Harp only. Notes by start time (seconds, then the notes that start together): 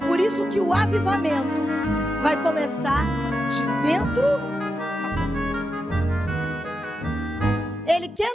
Already playing: G#2 A#3 G#4
0.01 C#4
0.19 A#4
0.38 C#4
0.55 G#3
0.74 G2
0.93 A#3
1.30 A#4
1.49 C#4
1.68 G3
1.85 G#2
2.04 G#3
2.22 B3
2.40 B4
2.58 B3
2.77 D#3
2.94 C#3
3.14 A#3
3.32 E4
3.51 A#4
3.68 E4
3.86 C#4
4.05 D#3
4.23 D#4
4.41 G4
4.60 A#4
4.78 G4
4.97 A#3
5.15 E3
5.34 C#4
5.53 G#4
5.71 C#4
5.90 F3
6.08 D4 A#4
6.27 D#3
6.46 D#4
6.64 G#4
6.83 B4
7.01 D#3
7.21 D#4 A#4
7.34 G#2 G#3
7.39 B3 D#4
7.44 G#4 D#5